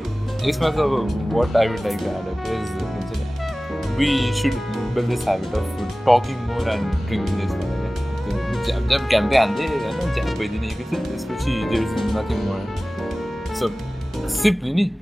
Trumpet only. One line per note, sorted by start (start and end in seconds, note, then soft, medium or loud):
1.66 1.83 A#4 medium
1.81 2.17 F#4 medium
2.15 2.35 F4 medium
2.36 2.85 F#4 medium
2.83 3.16 E4 medium
3.38 3.55 E5 loud
3.53 3.88 C#5 medium
3.87 4.06 A#4 medium
4.06 4.57 B4 loud
4.55 4.88 G#4 medium
5.45 5.93 F#4 medium
5.92 6.47 G#4 medium
6.48 6.64 A#4 medium
6.63 6.85 B4 medium
6.84 6.94 G#4 medium
7.17 7.67 G#4 medium
7.66 8.22 A#4 medium
8.21 8.36 B4 medium
8.35 8.56 C#5 loud
8.55 8.66 A#4 medium
8.88 9.39 G#4 medium
9.37 9.90 A#4 medium
9.91 10.06 B4 medium
10.05 10.25 C#5 medium
10.25 10.32 A#4 loud
11.29 11.45 A4 medium
11.43 11.79 C5 loud
11.78 12.14 A#4 medium
12.12 12.32 A4 medium
12.67 12.83 A4 medium
12.81 13.16 C#5 medium
13.15 13.47 A#4 medium
13.49 13.61 A4 medium
14.38 14.52 G#4 medium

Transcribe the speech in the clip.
यसमा चाहिँ अब what I would like to add up is हुन्छ नि we should build this habit of talking more and drinking less भएर क्या त्यो ज्याब ज्याब घ्याम्पै हान्दै होइन ज्याब भइदिने एकैचोटि त्यसपछि there is nothing more so sip लिने